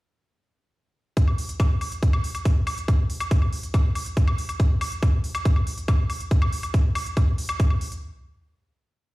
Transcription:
1.17 kick loud
1.17 closed hi-hat medium
1.28 high woodblock soft
1.38 open hi-hat loud
1.49 closed hi-hat medium
1.60 kick loud
1.60 closed hi-hat medium
1.60 high woodblock medium
1.81 open hi-hat medium
1.81 high woodblock soft
1.92 closed hi-hat medium
2.03 kick loud
2.03 closed hi-hat medium
2.13 high woodblock medium
2.24 open hi-hat loud
2.35 closed hi-hat medium
2.35 high woodblock soft
2.45 kick loud
2.45 closed hi-hat medium
2.67 open hi-hat medium
2.67 high woodblock medium
2.78 closed hi-hat medium
2.88 kick loud
2.88 closed hi-hat medium
2.88 high woodblock soft
3.10 open hi-hat loud
3.20 closed hi-hat medium
3.20 high woodblock medium
3.31 kick loud
3.31 closed hi-hat medium
3.42 high woodblock soft
3.53 open hi-hat medium
3.63 closed hi-hat medium
3.74 kick loud
3.74 closed hi-hat medium
3.74 high woodblock medium
3.95 open hi-hat loud
3.95 high woodblock soft
4.06 closed hi-hat medium
4.17 kick loud
4.17 closed hi-hat medium
4.28 high woodblock medium
4.38 open hi-hat medium
4.49 closed hi-hat medium
4.49 high woodblock soft
4.60 kick loud
4.60 closed hi-hat medium
4.81 open hi-hat loud
4.81 high woodblock medium
4.92 closed hi-hat medium
5.03 kick loud
5.03 closed hi-hat medium
5.03 high woodblock soft
5.24 open hi-hat loud
5.35 closed hi-hat medium
5.35 high woodblock medium
5.45 kick loud
5.45 closed hi-hat medium
5.56 high woodblock soft
5.67 open hi-hat loud
5.78 closed hi-hat medium
5.88 kick loud
5.88 closed hi-hat medium
5.88 high woodblock medium
6.10 open hi-hat loud
6.10 high woodblock soft
6.20 closed hi-hat medium
6.31 kick loud
6.31 closed hi-hat medium
6.42 high woodblock medium
6.53 open hi-hat loud
6.63 closed hi-hat medium
6.63 high woodblock soft
6.74 kick loud
6.74 closed hi-hat medium
6.95 open hi-hat loud
6.95 high woodblock medium
7.06 closed hi-hat medium
7.17 kick loud
7.17 closed hi-hat medium
7.17 high woodblock soft
7.38 open hi-hat loud
7.49 closed hi-hat medium
7.49 high woodblock medium
7.60 kick loud
7.60 closed hi-hat medium
7.70 high woodblock soft
7.81 open hi-hat loud
7.92 closed hi-hat medium

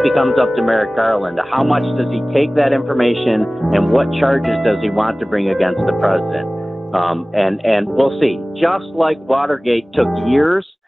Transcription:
0.00 1.53 C2 soft
0.00 1.54 C3 soft
0.00 1.55 D3 soft
0.00 1.56 B3 soft
0.00 1.56 C4 soft
0.00 1.57 D4 soft
0.00 1.57 E4 soft
0.00 0.58 G4 medium
0.00 1.57 B4 medium
0.00 1.57 C5 medium
0.00 1.57 D5 medium
0.28 0.47 A4 medium
0.58 1.56 G4 medium
1.57 3.67 B2 medium
1.57 3.68 F#3 soft
1.57 3.68 A3 soft
1.57 3.68 C#4 soft
1.57 3.68 D4 medium
2.63 3.12 B4 soft
2.88 3.33 A4 soft
3.16 3.48 F#4 soft
3.40 3.77 E4 soft
3.61 5.75 E2 medium
3.61 5.76 E3 soft
3.66 5.78 G#3 soft
3.70 5.80 D4 soft
3.70 5.81 F4 medium
4.44 5.43 E5 medium
5.46 5.49 B4 soft
5.51 6.83 C5 medium
5.77 9.96 A2 soft
5.77 9.97 E3 soft
5.77 9.97 A3 soft
5.77 9.98 C4 soft
5.82 9.98 G4 medium
7.87 9.97 G3 soft
7.87 9.98 D4 soft
7.87 9.98 A4 soft
9.94 10.45 F2 soft
9.94 10.45 F3 soft
9.99 10.45 G#3 soft
9.99 10.45 D#4 soft
10.05 10.45 G4 medium

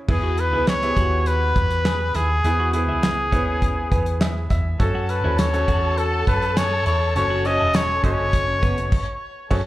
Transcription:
0.00 0.10 C#4 medium
0.00 0.09 E4 medium
0.00 0.09 G#4 medium
0.00 0.10 C#5 medium
0.08 0.52 E2 medium
0.08 0.93 E3 medium
0.08 0.44 B3 medium
0.08 0.44 E4 medium
0.08 0.44 G#4 medium
0.08 0.41 G#4 medium
0.08 0.44 B4 medium
0.08 kick loud
0.08 crash medium
0.23 0.37 F#4 medium
0.37 0.68 B4 medium
0.37 closed hi-hat medium
0.52 0.94 C#2 medium
0.52 0.77 B3 medium
0.52 0.67 E4 medium
0.52 0.77 E4 medium
0.52 0.77 G#4 medium
0.52 0.77 B4 medium
0.67 1.28 C#5 loud
0.67 snare loud
0.67 clap medium
0.67 closed hi-hat medium
0.82 1.78 B3 medium
0.82 1.78 E4 medium
0.82 0.89 G4 soft
0.82 1.78 B4 medium
0.82 closed hi-hat soft
0.89 1.81 G#4 medium
0.96 1.52 D#2 medium
0.96 1.53 F#4 medium
0.96 kick medium
0.96 closed hi-hat medium
1.26 2.17 B4 medium
1.26 closed hi-hat medium
1.56 2.11 E2 medium
1.56 kick medium
1.56 closed hi-hat medium
1.70 closed hi-hat medium
1.85 2.00 G#4 medium
1.85 snare loud
1.85 clap medium
1.85 closed hi-hat loud
2.14 2.42 D#2 medium
2.14 2.29 E4 medium
2.14 2.74 G#4 medium
2.14 snare soft
2.14 closed hi-hat medium
2.44 2.88 E2 loud
2.44 3.29 E3 medium
2.44 2.68 B3 medium
2.44 2.68 E4 medium
2.44 2.68 G#4 medium
2.44 2.69 B4 medium
2.44 closed hi-hat medium
2.60 2.73 F#4 medium
2.73 3.21 B3 medium
2.73 3.21 E4 medium
2.73 3.21 G#4 medium
2.73 4.47 G#4 medium
2.73 3.21 B4 medium
2.73 closed hi-hat medium
2.88 3.32 C#2 medium
2.88 3.03 E4 medium
3.03 snare loud
3.03 clap medium
3.03 closed hi-hat medium
3.32 3.87 D#2 medium
3.32 4.28 B3 medium
3.32 3.74 C#4 medium
3.32 4.28 E4 medium
3.32 4.28 G#4 medium
3.32 4.28 B4 medium
3.32 kick medium
3.32 closed hi-hat medium
3.62 kick medium
3.62 closed hi-hat medium
3.91 4.47 E2 loud
3.91 4.05 B3 medium
3.91 4.19 G#5 medium
3.91 kick medium
3.91 closed hi-hat medium
4.06 closed hi-hat medium
4.21 4.48 E5 medium
4.21 snare loud
4.21 clap medium
4.21 closed hi-hat medium
4.50 4.78 E2 medium
4.50 4.78 E5 medium
4.50 kick medium
4.50 snare soft
4.50 closed hi-hat medium
4.79 5.21 F#2 loud
4.79 5.15 C#4 medium
4.79 5.16 F#4 medium
4.79 5.16 A4 medium
4.79 8.88 A4 medium
4.79 5.11 A4 medium
4.79 5.16 C#5 medium
4.79 8.88 A5 medium
4.79 kick loud
4.79 closed hi-hat medium
4.95 5.09 F#4 medium
5.09 5.39 B4 medium
5.09 closed hi-hat medium
5.24 5.65 D#2 medium
5.24 5.48 C#4 medium
5.24 5.38 E4 medium
5.24 5.48 F#4 medium
5.24 5.48 A4 medium
5.24 5.48 C#5 medium
5.38 6.00 C#5 medium
5.38 snare loud
5.38 clap medium
5.38 closed hi-hat medium
5.38 tambourine medium
5.53 6.49 C#4 medium
5.53 6.49 F#4 medium
5.53 6.49 A4 medium
5.53 6.49 C#5 medium
5.53 closed hi-hat medium
5.68 6.23 E2 medium
5.68 6.24 F#4 medium
5.68 kick medium
5.68 closed hi-hat medium
5.98 6.27 A4 medium
5.98 closed hi-hat medium
6.27 6.82 F#2 loud
6.27 6.59 B4 medium
6.27 kick loud
6.27 closed hi-hat medium
6.42 closed hi-hat soft
6.56 6.70 G#4 medium
6.56 6.87 C#5 loud
6.56 snare loud
6.56 clap loud
6.56 closed hi-hat loud
6.56 tambourine medium
6.86 7.13 E2 medium
6.86 7.00 E4 medium
6.86 7.14 C#5 loud
6.86 closed hi-hat medium
7.15 7.59 F#1 medium
7.15 7.40 C#4 medium
7.15 7.40 F#4 medium
7.15 7.40 A4 medium
7.15 7.40 C#5 medium
7.15 7.47 C#5 loud
7.15 closed hi-hat medium
7.30 7.44 F#4 medium
7.45 7.93 C#4 medium
7.45 7.93 F#4 medium
7.45 7.93 A4 medium
7.45 7.93 C#5 medium
7.45 7.77 D#5 loud
7.45 closed hi-hat medium
7.59 8.00 E1 medium
7.59 7.74 E4 medium
7.74 8.04 C#5 loud
7.74 snare loud
7.74 clap medium
7.74 closed hi-hat medium
7.74 tambourine medium
8.04 8.59 F#1 medium
8.04 8.45 C#4 medium
8.04 8.92 C#4 medium
8.04 8.92 F#4 medium
8.04 8.92 A4 medium
8.04 9.18 C#5 loud
8.04 8.92 D#5 medium
8.04 kick medium
8.04 closed hi-hat medium
8.33 kick medium
8.33 closed hi-hat medium
8.62 8.90 F#1 loud
8.62 8.77 B3 medium
8.62 kick medium
8.62 closed hi-hat medium
8.78 closed hi-hat medium
8.92 kick loud
8.92 crash medium
9.51 9.66 F#2 loud
9.51 9.66 C#4 medium
9.51 9.66 F#4 medium
9.51 9.66 G#4 medium
9.51 9.66 A4 medium
9.51 9.66 C#5 loud
9.51 9.66 A5 medium
9.51 kick medium
9.51 crash medium

